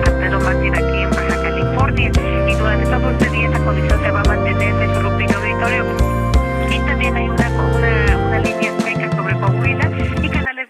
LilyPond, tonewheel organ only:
\new Staff \with { instrumentName = "Tonewheel organ" } { \time 6/8 \key c \mixolydian \tempo 4. = 57 << { r2. | r2. | r2. | r2. |
r2 f''8 a''8 | } \\ { <e bes c' g'>2.~ | <e bes c' g'>4. <d c' ees' fis'>4. | <f bes d' g'>2. | <f bes c' f' g'>4. <e bes c' g'>4. |
<f c' aes' a' e''>2. | } >> }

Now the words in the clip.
San Pedro Mártir, aquí en Baja California, y durante todo este día esa condición se va a mantener, Sergio Lupita Auditorio. Y también hay una, una, una línea seca sobre Coahuila y canales